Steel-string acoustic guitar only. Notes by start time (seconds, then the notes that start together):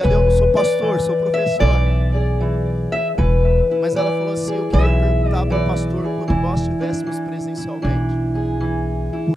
0.03 E3 B4
0.57 D5
0.82 E3
1.34 E5
1.59 E3 D5
2.14 G#4
2.41 E3
2.92 E5
3.18 E3 B4
3.71 E4
3.96 E3 D5
4.48 G#4
4.72 E3 E5
5.31 D5
5.50 E3 D5
6.05 G#4
6.28 E3 E4
6.81 D4
7.07 E3
7.57 E4
7.82 E3 D4
8.35 G#4
8.60 E3
9.13 E4